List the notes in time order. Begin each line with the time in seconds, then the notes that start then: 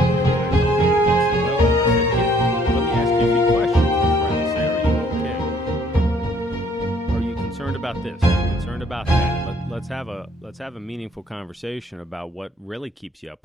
Already playing: F2 C4 G#4 C5
0.24 F1 F2 G#4 A#4, taiko mid
0.51 F1 F2 G#4 C5 G#5, taiko
0.79 F1 F2 G#4 A#4, taiko mid
1.06 F1 F2 G#4 C5
1.33 F1 F2 G#4 C#5
1.58 A#1 A#2 A#4 D#5 A#5, taiko
1.85 A#1 A#2 A#4 C#5
2.12 A#1 A#2 G4 A#4 C5 G5
2.40 A#1 A#2 A#4
2.53 F4 F5
2.65 A#1 A#2 G4 A#4 G5, taiko
2.92 A#1 A#2 F4 A#4 F5
3.20 A#1 A#2 A#4
3.47 A#1 A#2 A#4
3.73 D#2 G4 A#4 C5 G5, taiko
4.01 D#2 A#4
4.28 D#2 D#4 A#4 C5 D#5
4.56 D#2 A#4
4.83 D#2 C4 A#4 C5, taiko
5.11 D#2 G#4 A#4
5.39 D#2 G4 A#4
5.67 D#2 A#4
5.95 F#1 F#2 A#3 A#4, taiko
6.23 F#1 F#2 A#4
6.52 F#1 F#2 A#4
6.80 F#1 F#2 A#4
7.08 F#1 F#2 A#4, taiko
7.37 F#1 F#2 A#4
7.65 F#1 F#2 A#4
7.94 F#1 F#2 A#4
8.22 F1 F2 F3 F4 C5 F5 G#5, taiko, impact
9.07 F1 F2 F4 C5 F5 G#5, taiko